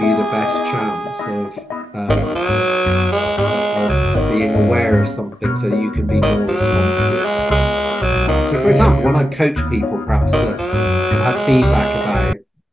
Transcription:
<<
  \new Staff \with { instrumentName = "Clean electric guitar" } { \time 4/4 \key gis \minor \tempo 4 = 116 <b e' gis' e''>8 r16 <b e' gis' dis''>16 <b e' gis' dis''>8 r8. <b e' gis' dis''>8 r8 <b e' gis' dis''>8 r16 | <b fis' ais' cis''>8 r16 <b fis' ais' cis''>16 r8 <b fis' ais' cis''>16 r8. <b fis' ais' cis''>8 r16 <b fis' ais' dis''>8 r16 | <b fis' ais' cis''>8 r16 <b fis' ais' dis''>16 r8 <b fis' ais' dis''>16 r8. <b fis' ais' cis''>8 <b fis' ais' cis''>8 r16 <b fis' ais' cis''>16 | <b fis' ais' cis''>8 r16 <b fis' ais' cis''>16 r8 <b fis' ais' cis''>16 r8. <b fis' ais' cis''>8 r16 <b fis' ais' dis''>8 r16 |
<b dis' eis' cis''>8 r16 <b dis' eis' dis''>16 r8 <b dis' eis' dis''>16 r8. <b dis' eis' cis''>8 <b dis' eis' cis''>8 r16 <b dis' eis' cis''>16 | <b fis' ais' cis''>8 r16 <b fis' ais' cis''>16 r8 <b fis' ais' cis''>16 r8. <b fis' ais' cis''>8 r16 <b fis' ais' dis''>8 r16 | }
  \new Staff \with { instrumentName = "Tenor saxophone" } { \clef bass \time 4/4 \key gis \minor gis'2. r4 | dis32 cis32 dis16 fis4. gis8 gis4 fis8 | dis8 cis4. r2 | dis8 fis4. gis8 gis4 fis8 |
dis8 cis4. r2 | dis8 fis4. gis8 gis4 fis8 | }
  \new Staff \with { instrumentName = "Fingered electric bass" } { \clef bass \time 4/4 \key gis \minor r1 | gis,,16 r8 gis,16 r8 fis,8 r8 gis,16 r8. cis,16 fis,,16 | gis,,16 r8 gis,16 fis,16 r16 gis,16 r8. b,8 r8 dis,16 fis,,16 | gis,,16 r8 gis,16 fis,16 r16 gis,16 r8. cis,16 r8. b,,16 b,,16 |
cis,16 r8 cis16 cis,16 r16 cis16 r8. dis,8 r8 cis,16 fis,,16 | gis,,16 r8 gis,16 fis,16 r16 gis,16 r8. cis,16 r8. b,,16 fis,,16 | }
>>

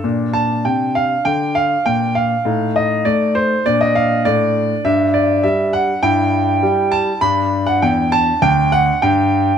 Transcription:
<<
  \new Staff \with { instrumentName = "Grand piano" } { \time 4/4 \key bes \major \tempo 4 = 100 << { r8 a''8 g''8 f''8 g''8 f''8 g''8 f''8~ | f''8 ees''8 d''8 c''8 d''16 ees''16 f''8 d''4 | \key g \major e''8 d''8 e''8 fis''8 g''4. a''8 | b''8. fis''16 g''8 a''8 g''8 fis''8 g''4 | } \\ { d'1 | ees'2 d'2 | d'2 e'2 | d'1 | } >> }
  \new Staff \with { instrumentName = "Grand piano" } { \clef bass \time 4/4 \key bes \major bes,4 c4 d4 bes,4 | a,4 a4 bes,4 a,4 | \key g \major g,4 g4 g,4 g4 | g,4 e,4 d,4 g,4 | }
>>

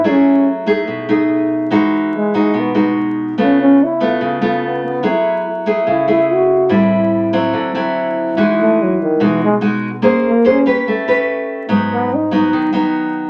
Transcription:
<<
  \new Staff \with { instrumentName = "Nylon-string guitar" } { \time 4/4 \key e \major \tempo 4 = 144 << { <a e' gis'>4. <a dis' gis'>4 <a dis' gis'>4. | <gis dis' fis'>4 r8 <gis dis' fis'>4 <gis dis' fis'>4. | <a b eis'>4 r8 <a b eis'>4 <a b eis'>4. | <a e' gis'>4 r8 <a e' gis'>4 <a e' gis'>4. |
<g c' e'>4. <fis c' e'>4 <fis c' e'>4. | <gis dis' fis'>4. r8 <gis dis' fis'>8 r8 <gis dis' fis'>8 r8 | <cis' gis' bis'>8 r8 <cis' gis' bis'>8 <cis' g' b'>4 <cis' g' b'>4. | <fis b dis'>4 r8 <fis b dis'>4 <fis b dis'>4. | } \\ { fis2 b,2 | e2 b,2 | cis2 cis2 | fis2 cis2 |
a,2 d2 | e2 b,2 | ais2 a2 | gis,2 dis2 | } >> }
  \new Staff \with { instrumentName = "Trombone" } { \time 4/4 \key e \major cis'4 r2. | r4 gis8 gis8 b4 r4 | cis'8 cis'8 e'4 r4 b8 b8 | e'4 r4 e'8 e'8 fis'4 |
r1 | r8 a8 fis8 dis8 e8 gis8 r4 | r8 ais8 cis'8 r2 r8 | r8 b8 dis'8 r2 r8 | }
>>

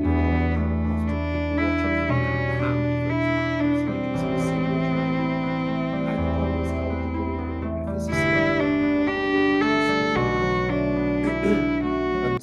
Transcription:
<<
  \new Staff \with { instrumentName = "Cello" } { \time 4/4 \key e \minor \tempo 4 = 59 b8 a8 d'8 e'8 cis'8 d'8 e'8 d'16 c'16~ | c'2.~ c'8 r8 | e'8 d'8 g'8 a'8 fis'8 d'8 e'8 fis'8 | }
  \new Staff \with { instrumentName = "Harp" } { \time 4/4 \key e \minor <e, b d' b'>16 g16 b16 d'16 e'16 d'16 b16 g16 b,16 g16 b16 d'16 e'16 d'16 b16 g16 | a,,16 g16 a16 b16 e'16 b16 a16 g16 e,16 g16 a16 b16 e'16 b16 a16 g16 | g,,16 g16 a16 b16 d'16 b16 a16 g16 b,,16 fis16 a16 b16 d'16 b16 a16 fis16 | }
>>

